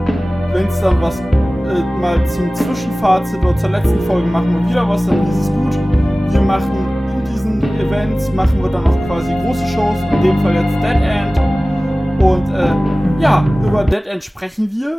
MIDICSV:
0, 0, Header, 1, 6, 480
1, 0, Start_track
1, 0, Key_signature, -3, "minor"
1, 0, Tempo, 836820
1, 762, Time_signature, 6, 3, 24, 8
1, 7987, End_track
2, 0, Start_track
2, 0, Title_t, "String section"
2, 0, Program_c, 0, 48
2, 56, Note_on_c, 0, 71, 67
2, 59, Note_on_c, 0, 65, 71
2, 59, Note_on_c, 0, 74, 96
2, 747, Note_off_c, 0, 71, 0
2, 748, Note_off_c, 0, 65, 0
2, 771, Note_off_c, 0, 74, 0
2, 778, Note_on_c, 0, 63, 56
2, 778, Note_on_c, 0, 67, 66
2, 783, Note_on_c, 0, 72, 90
2, 1510, Note_on_c, 0, 70, 64
2, 1708, Note_off_c, 0, 63, 0
2, 1709, Note_off_c, 0, 67, 0
2, 1711, Note_off_c, 0, 72, 0
2, 1721, Note_off_c, 0, 70, 0
2, 1747, Note_on_c, 0, 72, 66
2, 1975, Note_off_c, 0, 72, 0
2, 1977, Note_on_c, 0, 65, 55
2, 1980, Note_on_c, 0, 62, 64
2, 1994, Note_on_c, 0, 70, 83
2, 2908, Note_off_c, 0, 65, 0
2, 2910, Note_off_c, 0, 62, 0
2, 2937, Note_on_c, 0, 65, 66
2, 2939, Note_on_c, 0, 62, 65
2, 2940, Note_off_c, 0, 70, 0
2, 2945, Note_on_c, 0, 71, 78
2, 3175, Note_off_c, 0, 71, 0
2, 3187, Note_on_c, 0, 71, 82
2, 3399, Note_off_c, 0, 71, 0
2, 3432, Note_on_c, 0, 74, 85
2, 3628, Note_off_c, 0, 65, 0
2, 3629, Note_off_c, 0, 62, 0
2, 3651, Note_on_c, 0, 63, 66
2, 3653, Note_on_c, 0, 67, 65
2, 3657, Note_on_c, 0, 72, 85
2, 3658, Note_off_c, 0, 74, 0
2, 4190, Note_off_c, 0, 72, 0
2, 4344, Note_off_c, 0, 63, 0
2, 4345, Note_off_c, 0, 67, 0
2, 4368, Note_on_c, 0, 70, 93
2, 4589, Note_off_c, 0, 70, 0
2, 4611, Note_on_c, 0, 72, 90
2, 4847, Note_off_c, 0, 72, 0
2, 4852, Note_on_c, 0, 70, 83
2, 5084, Note_on_c, 0, 77, 115
2, 5085, Note_on_c, 0, 68, 77
2, 5085, Note_on_c, 0, 72, 73
2, 5088, Note_off_c, 0, 70, 0
2, 7458, Note_off_c, 0, 68, 0
2, 7458, Note_off_c, 0, 72, 0
2, 7481, Note_off_c, 0, 77, 0
2, 7987, End_track
3, 0, Start_track
3, 0, Title_t, "Upright piano"
3, 0, Program_c, 1, 0
3, 0, Control_c, 1, 64, 127
3, 0, Note_on_c, 1, 43, 47
3, 0, Note_on_c, 1, 59, 56
3, 0, Note_on_c, 1, 62, 47
3, 0, Note_on_c, 1, 65, 49
3, 0, Note_on_c, 1, 67, 57
3, 735, Note_off_c, 1, 59, 0
3, 738, Note_off_c, 1, 62, 0
3, 741, Note_off_c, 1, 65, 0
3, 742, Note_off_c, 1, 67, 0
3, 754, Note_on_c, 1, 58, 52
3, 755, Note_on_c, 1, 60, 44
3, 758, Note_on_c, 1, 51, 48
3, 762, Note_on_c, 1, 48, 51
3, 763, Note_on_c, 1, 67, 57
3, 770, Control_c, 1, 64, 0
3, 774, Note_off_c, 1, 43, 0
3, 859, Control_c, 1, 64, 127
3, 1460, Note_off_c, 1, 48, 0
3, 2177, Note_off_c, 1, 58, 0
3, 2178, Note_off_c, 1, 60, 0
3, 2179, Note_off_c, 1, 51, 0
3, 2181, Note_off_c, 1, 67, 0
3, 2201, Note_on_c, 1, 58, 58
3, 2206, Note_on_c, 1, 62, 46
3, 2206, Note_on_c, 1, 65, 49
3, 2207, Note_on_c, 1, 46, 53
3, 2209, Note_on_c, 1, 68, 54
3, 2212, Control_c, 1, 64, 0
3, 2297, Control_c, 1, 64, 127
3, 2903, Note_off_c, 1, 46, 0
3, 2911, Note_off_c, 1, 62, 0
3, 2913, Note_off_c, 1, 65, 0
3, 2919, Note_on_c, 1, 62, 49
3, 2920, Note_on_c, 1, 59, 58
3, 2922, Note_on_c, 1, 65, 53
3, 2923, Note_off_c, 1, 58, 0
3, 2923, Note_on_c, 1, 43, 56
3, 2926, Note_on_c, 1, 67, 61
3, 2927, Note_off_c, 1, 68, 0
3, 2932, Control_c, 1, 64, 0
3, 3032, Control_c, 1, 64, 127
3, 3621, Note_off_c, 1, 43, 0
3, 3634, Note_off_c, 1, 67, 0
3, 3634, Note_on_c, 1, 60, 54
3, 3637, Note_on_c, 1, 63, 49
3, 3641, Note_on_c, 1, 48, 59
3, 3642, Note_off_c, 1, 59, 0
3, 3642, Note_off_c, 1, 62, 0
3, 3642, Note_on_c, 1, 67, 50
3, 3643, Note_off_c, 1, 65, 0
3, 3649, Note_on_c, 1, 70, 58
3, 3652, Control_c, 1, 64, 0
3, 3764, Control_c, 1, 64, 127
3, 4339, Note_off_c, 1, 48, 0
3, 5055, Note_off_c, 1, 60, 0
3, 5056, Note_off_c, 1, 63, 0
3, 5059, Note_off_c, 1, 67, 0
3, 5062, Note_off_c, 1, 70, 0
3, 5076, Note_on_c, 1, 63, 55
3, 5076, Note_on_c, 1, 68, 51
3, 5078, Note_on_c, 1, 65, 51
3, 5084, Note_on_c, 1, 72, 59
3, 5090, Control_c, 1, 64, 0
3, 5195, Control_c, 1, 64, 127
3, 5795, Note_off_c, 1, 65, 0
3, 5799, Note_off_c, 1, 63, 0
3, 5799, Note_off_c, 1, 68, 0
3, 5799, Note_on_c, 1, 62, 74
3, 5803, Note_off_c, 1, 72, 0
3, 5803, Note_on_c, 1, 43, 71
3, 5804, Note_on_c, 1, 55, 61
3, 5804, Note_on_c, 1, 65, 67
3, 5806, Note_on_c, 1, 83, 81
3, 5809, Control_c, 1, 64, 0
3, 5927, Control_c, 1, 64, 127
3, 6499, Note_off_c, 1, 43, 0
3, 6519, Note_off_c, 1, 62, 0
3, 6521, Note_on_c, 1, 60, 68
3, 6521, Note_on_c, 1, 63, 63
3, 6521, Note_on_c, 1, 79, 63
3, 6522, Note_off_c, 1, 55, 0
3, 6522, Note_off_c, 1, 65, 0
3, 6523, Note_off_c, 1, 83, 0
3, 6523, Note_on_c, 1, 43, 70
3, 6528, Control_c, 1, 64, 0
3, 6529, Note_on_c, 1, 72, 71
3, 6634, Control_c, 1, 64, 127
3, 7218, Note_off_c, 1, 43, 0
3, 7232, Note_off_c, 1, 79, 0
3, 7237, Note_on_c, 1, 47, 68
3, 7238, Note_on_c, 1, 62, 62
3, 7240, Note_off_c, 1, 60, 0
3, 7240, Note_off_c, 1, 63, 0
3, 7240, Note_on_c, 1, 43, 68
3, 7241, Note_on_c, 1, 79, 61
3, 7244, Note_off_c, 1, 72, 0
3, 7246, Note_on_c, 1, 68, 55
3, 7249, Control_c, 1, 64, 0
3, 7281, Note_off_c, 1, 68, 0
3, 7284, Note_on_c, 1, 83, 72
3, 7334, Control_c, 1, 64, 127
3, 7936, Note_off_c, 1, 43, 0
3, 7957, Note_off_c, 1, 47, 0
3, 7958, Note_off_c, 1, 62, 0
3, 7958, Note_on_c, 1, 51, 45
3, 7960, Note_off_c, 1, 79, 0
3, 7962, Note_on_c, 1, 58, 43
3, 7968, Control_c, 1, 64, 0
3, 7969, Note_on_c, 1, 62, 51
3, 7981, Note_off_c, 1, 83, 0
3, 7987, Note_off_c, 1, 51, 0
3, 7987, Note_off_c, 1, 58, 0
3, 7987, Note_off_c, 1, 62, 0
3, 7987, End_track
4, 0, Start_track
4, 0, Title_t, "Tonewheel organ"
4, 0, Program_c, 2, 16
4, 0, Note_on_c, 2, 67, 57
4, 0, Note_on_c, 2, 74, 49
4, 0, Note_on_c, 2, 77, 50
4, 0, Note_on_c, 2, 83, 59
4, 740, Note_off_c, 2, 77, 0
4, 749, Note_off_c, 2, 74, 0
4, 749, Note_off_c, 2, 83, 0
4, 750, Note_off_c, 2, 67, 0
4, 765, Note_on_c, 2, 67, 54
4, 766, Note_on_c, 2, 72, 45
4, 766, Note_on_c, 2, 79, 50
4, 770, Note_on_c, 2, 82, 62
4, 2191, Note_off_c, 2, 67, 0
4, 2191, Note_off_c, 2, 72, 0
4, 2192, Note_off_c, 2, 79, 0
4, 2193, Note_off_c, 2, 82, 0
4, 2205, Note_on_c, 2, 58, 50
4, 2208, Note_on_c, 2, 53, 58
4, 2210, Note_on_c, 2, 68, 62
4, 2213, Note_on_c, 2, 62, 49
4, 2918, Note_off_c, 2, 58, 0
4, 2920, Note_off_c, 2, 68, 0
4, 2924, Note_on_c, 2, 67, 61
4, 2925, Note_on_c, 2, 59, 46
4, 3632, Note_off_c, 2, 53, 0
4, 3634, Note_off_c, 2, 62, 0
4, 3636, Note_off_c, 2, 67, 0
4, 3637, Note_off_c, 2, 59, 0
4, 3640, Note_on_c, 2, 51, 63
4, 3641, Note_on_c, 2, 58, 55
4, 3642, Note_on_c, 2, 60, 55
4, 3643, Note_on_c, 2, 67, 62
4, 5067, Note_off_c, 2, 58, 0
4, 5068, Note_off_c, 2, 67, 0
4, 5083, Note_on_c, 2, 65, 66
4, 5084, Note_on_c, 2, 56, 52
4, 5779, Note_off_c, 2, 51, 0
4, 5779, Note_off_c, 2, 60, 0
4, 5795, Note_off_c, 2, 56, 0
4, 5811, Note_on_c, 2, 47, 47
4, 5811, Note_on_c, 2, 50, 60
4, 5813, Note_on_c, 2, 55, 47
4, 6507, Note_off_c, 2, 65, 0
4, 6518, Note_off_c, 2, 47, 0
4, 6519, Note_off_c, 2, 50, 0
4, 6520, Note_off_c, 2, 55, 0
4, 6530, Note_on_c, 2, 79, 69
4, 6532, Note_on_c, 2, 60, 57
4, 6533, Note_on_c, 2, 51, 59
4, 7238, Note_off_c, 2, 60, 0
4, 7238, Note_off_c, 2, 79, 0
4, 7239, Note_off_c, 2, 51, 0
4, 7248, Note_on_c, 2, 50, 50
4, 7252, Note_on_c, 2, 47, 47
4, 7253, Note_on_c, 2, 79, 62
4, 7956, Note_off_c, 2, 50, 0
4, 7958, Note_off_c, 2, 47, 0
4, 7958, Note_off_c, 2, 79, 0
4, 7962, Note_on_c, 2, 51, 54
4, 7965, Note_on_c, 2, 58, 52
4, 7965, Note_on_c, 2, 60, 54
4, 7967, Note_on_c, 2, 67, 61
4, 7987, Note_off_c, 2, 51, 0
4, 7987, Note_off_c, 2, 58, 0
4, 7987, Note_off_c, 2, 60, 0
4, 7987, Note_off_c, 2, 67, 0
4, 7987, End_track
5, 0, Start_track
5, 0, Title_t, "Slap bass"
5, 0, Program_c, 3, 36
5, 0, Note_on_c, 3, 29, 68
5, 500, Note_off_c, 3, 29, 0
5, 524, Note_on_c, 3, 35, 80
5, 744, Note_off_c, 3, 35, 0
5, 759, Note_on_c, 3, 36, 87
5, 1219, Note_off_c, 3, 36, 0
5, 1243, Note_on_c, 3, 34, 78
5, 1941, Note_off_c, 3, 34, 0
5, 1965, Note_on_c, 3, 32, 70
5, 2185, Note_off_c, 3, 32, 0
5, 2208, Note_on_c, 3, 34, 83
5, 2903, Note_off_c, 3, 34, 0
5, 2927, Note_on_c, 3, 31, 80
5, 3622, Note_off_c, 3, 31, 0
5, 3645, Note_on_c, 3, 36, 88
5, 4341, Note_off_c, 3, 36, 0
5, 4358, Note_on_c, 3, 31, 70
5, 5057, Note_off_c, 3, 31, 0
5, 5085, Note_on_c, 3, 29, 89
5, 5780, Note_off_c, 3, 29, 0
5, 5799, Note_on_c, 3, 31, 83
5, 6497, Note_off_c, 3, 31, 0
5, 6523, Note_on_c, 3, 31, 85
5, 7218, Note_off_c, 3, 31, 0
5, 7243, Note_on_c, 3, 31, 80
5, 7938, Note_off_c, 3, 31, 0
5, 7963, Note_on_c, 3, 36, 90
5, 7987, Note_off_c, 3, 36, 0
5, 7987, End_track
6, 0, Start_track
6, 0, Title_t, "Drums"
6, 36, Note_on_c, 9, 42, 66
6, 41, Note_on_c, 9, 39, 77
6, 49, Note_on_c, 9, 38, 95
6, 93, Note_off_c, 9, 42, 0
6, 99, Note_off_c, 9, 39, 0
6, 107, Note_off_c, 9, 38, 0
6, 278, Note_on_c, 9, 42, 40
6, 335, Note_off_c, 9, 42, 0
6, 521, Note_on_c, 9, 42, 42
6, 524, Note_on_c, 9, 36, 78
6, 578, Note_off_c, 9, 42, 0
6, 581, Note_off_c, 9, 36, 0
6, 759, Note_on_c, 9, 42, 67
6, 762, Note_on_c, 9, 36, 86
6, 816, Note_off_c, 9, 42, 0
6, 819, Note_off_c, 9, 36, 0
6, 1005, Note_on_c, 9, 42, 42
6, 1062, Note_off_c, 9, 42, 0
6, 1243, Note_on_c, 9, 36, 76
6, 1244, Note_on_c, 9, 42, 42
6, 1301, Note_off_c, 9, 36, 0
6, 1301, Note_off_c, 9, 42, 0
6, 1480, Note_on_c, 9, 42, 66
6, 1483, Note_on_c, 9, 39, 68
6, 1493, Note_on_c, 9, 38, 104
6, 1537, Note_off_c, 9, 42, 0
6, 1540, Note_off_c, 9, 39, 0
6, 1550, Note_off_c, 9, 38, 0
6, 1717, Note_on_c, 9, 42, 44
6, 1775, Note_off_c, 9, 42, 0
6, 1959, Note_on_c, 9, 42, 42
6, 1965, Note_on_c, 9, 36, 82
6, 2017, Note_off_c, 9, 42, 0
6, 2023, Note_off_c, 9, 36, 0
6, 2205, Note_on_c, 9, 36, 84
6, 2207, Note_on_c, 9, 49, 71
6, 2262, Note_off_c, 9, 36, 0
6, 2264, Note_off_c, 9, 49, 0
6, 2446, Note_on_c, 9, 42, 47
6, 2504, Note_off_c, 9, 42, 0
6, 2688, Note_on_c, 9, 42, 48
6, 2745, Note_off_c, 9, 42, 0
6, 2922, Note_on_c, 9, 42, 75
6, 2935, Note_on_c, 9, 38, 104
6, 2979, Note_off_c, 9, 42, 0
6, 2992, Note_off_c, 9, 38, 0
6, 3160, Note_on_c, 9, 42, 46
6, 3218, Note_off_c, 9, 42, 0
6, 3399, Note_on_c, 9, 42, 46
6, 3405, Note_on_c, 9, 36, 77
6, 3456, Note_off_c, 9, 42, 0
6, 3462, Note_off_c, 9, 36, 0
6, 3644, Note_on_c, 9, 36, 87
6, 3645, Note_on_c, 9, 42, 72
6, 3701, Note_off_c, 9, 36, 0
6, 3702, Note_off_c, 9, 42, 0
6, 3886, Note_on_c, 9, 42, 47
6, 3943, Note_off_c, 9, 42, 0
6, 4128, Note_on_c, 9, 42, 48
6, 4185, Note_off_c, 9, 42, 0
6, 4363, Note_on_c, 9, 42, 75
6, 4376, Note_on_c, 9, 38, 94
6, 4420, Note_off_c, 9, 42, 0
6, 4434, Note_off_c, 9, 38, 0
6, 4601, Note_on_c, 9, 42, 46
6, 4658, Note_off_c, 9, 42, 0
6, 4837, Note_on_c, 9, 42, 45
6, 4844, Note_on_c, 9, 36, 80
6, 4895, Note_off_c, 9, 42, 0
6, 4901, Note_off_c, 9, 36, 0
6, 5082, Note_on_c, 9, 36, 98
6, 5082, Note_on_c, 9, 42, 77
6, 5139, Note_off_c, 9, 36, 0
6, 5140, Note_off_c, 9, 42, 0
6, 5323, Note_on_c, 9, 42, 47
6, 5380, Note_off_c, 9, 42, 0
6, 5566, Note_on_c, 9, 42, 50
6, 5623, Note_off_c, 9, 42, 0
6, 5798, Note_on_c, 9, 42, 76
6, 5811, Note_on_c, 9, 38, 116
6, 5855, Note_off_c, 9, 42, 0
6, 5868, Note_off_c, 9, 38, 0
6, 6039, Note_on_c, 9, 42, 47
6, 6097, Note_off_c, 9, 42, 0
6, 6279, Note_on_c, 9, 42, 48
6, 6283, Note_on_c, 9, 36, 83
6, 6336, Note_off_c, 9, 42, 0
6, 6340, Note_off_c, 9, 36, 0
6, 6519, Note_on_c, 9, 42, 77
6, 6520, Note_on_c, 9, 36, 95
6, 6576, Note_off_c, 9, 42, 0
6, 6578, Note_off_c, 9, 36, 0
6, 6763, Note_on_c, 9, 42, 47
6, 6821, Note_off_c, 9, 42, 0
6, 7000, Note_on_c, 9, 36, 86
6, 7001, Note_on_c, 9, 42, 50
6, 7058, Note_off_c, 9, 36, 0
6, 7058, Note_off_c, 9, 42, 0
6, 7250, Note_on_c, 9, 38, 59
6, 7308, Note_off_c, 9, 38, 0
6, 7370, Note_on_c, 9, 38, 45
6, 7427, Note_off_c, 9, 38, 0
6, 7484, Note_on_c, 9, 48, 69
6, 7541, Note_off_c, 9, 48, 0
6, 7603, Note_on_c, 9, 47, 65
6, 7660, Note_off_c, 9, 47, 0
6, 7721, Note_on_c, 9, 45, 89
6, 7778, Note_off_c, 9, 45, 0
6, 7844, Note_on_c, 9, 43, 88
6, 7901, Note_off_c, 9, 43, 0
6, 7960, Note_on_c, 9, 36, 99
6, 7961, Note_on_c, 9, 49, 74
6, 7987, Note_off_c, 9, 36, 0
6, 7987, Note_off_c, 9, 49, 0
6, 7987, End_track
0, 0, End_of_file